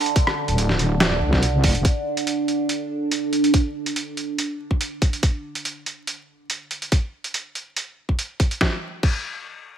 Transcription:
Already playing: D3 D4
0.06 closed hi-hat
0.16 kick, closed hi-hat
0.27 cross-stick
0.48 D1, closed hi-hat
0.58 closed hi-hat
0.69 snare
0.79 closed hi-hat
1.00 snare, closed hi-hat
1.21 C2
1.33 kick, snare
1.43 closed hi-hat
1.64 E1, kick, open hi-hat
1.75 closed hi-hat
1.85 kick, closed hi-hat
2.17 closed hi-hat
2.27 closed hi-hat
2.48 closed hi-hat
2.69 closed hi-hat
3.11 closed hi-hat
3.33 closed hi-hat
3.44 closed hi-hat
3.54 kick, closed hi-hat
3.86 closed hi-hat
3.96 closed hi-hat
4.17 closed hi-hat
4.38 closed hi-hat
4.71 kick
4.81 closed hi-hat
5.02 kick, closed hi-hat
5.13 closed hi-hat
5.23 kick, closed hi-hat
5.55 closed hi-hat
5.65 closed hi-hat
5.86 closed hi-hat
6.07 closed hi-hat
6.50 closed hi-hat
6.71 closed hi-hat
6.82 closed hi-hat
6.92 kick, closed hi-hat
7.24 closed hi-hat
7.34 closed hi-hat
7.55 closed hi-hat
7.77 closed hi-hat
8.09 kick
8.19 closed hi-hat
8.40 kick, closed hi-hat
8.51 closed hi-hat
8.61 kick, snare
9.03 kick, crash

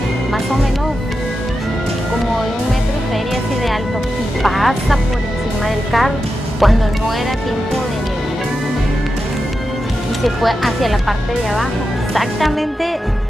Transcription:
Already playing: B2 F#3 B3 D4 F#4 B4
0.01 B1 B2 F#3 B3 D4 F#4
0.36 A2 B2 F#3 B3 D4 F#4, snare, open hi-hat
0.59 snare
0.76 G#1, kick
1.10 A1 A2 E3 A3 C#4 E4 C#5, kick, open hi-hat
1.49 D2 E5, kick
1.86 A1, snare, open hi-hat
2.21 A2 E3 A3 C#4 E4, kick
2.59 A2, open hi-hat
2.94 A2 E3 A3 C#4 E4
3.30 A1 A2 E3 A3 C#4 E4, snare, open hi-hat
3.50 snare
3.67 F#2, kick
4.02 E1 E2 B2 E3 G#3 D4 E4 G#4 E5 B5, kick, open hi-hat
4.40 F#5, kick
4.76 E1, snare, open hi-hat
5.13 E1 E2 B2 E3 G#3 D4 E4 E5, kick
5.50 E1, open hi-hat
5.85 E1 E2 B2 E3 G#3 D4 E4
6.22 D2 E2 B2 E3 G#3 D4 E4, snare, open hi-hat
6.44 snare
6.60 E1, kick
6.95 D2 D3 A3 D4 A4 C#5 F#5 C#6, kick, open hi-hat
6.99 D4 F#4
7.34 F#2, kick, snare
7.71 D2, snare, open hi-hat
8.06 D3 A3 D4 F#4, kick
8.41 D3 D5, open hi-hat
8.78 D3 A3 D4 F#4
9.15 D2 D3 A3 D4 F#4, snare, open hi-hat
9.53 B2, kick
9.88 B1 B2 F#3 B3 D4 F#4 B5, kick, open hi-hat
10.26 A4, kick, snare
10.63 B1, snare, open hi-hat
10.99 B1 B2 F#3 B3 D4 F#4 C#5, kick
11.35 B1 B4, open hi-hat
11.71 B1 B2 F#3 B3 D4 F#4
12.07 A2 B2 F#3 B3 D4 F#4, snare, open hi-hat
12.29 snare
12.45 B1, kick

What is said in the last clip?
más o menos como de un metro y feria así de alto, y pasa por encima del carro, cuando no era tiempo de neblina y se fue hacia la parte de abajo, exactamente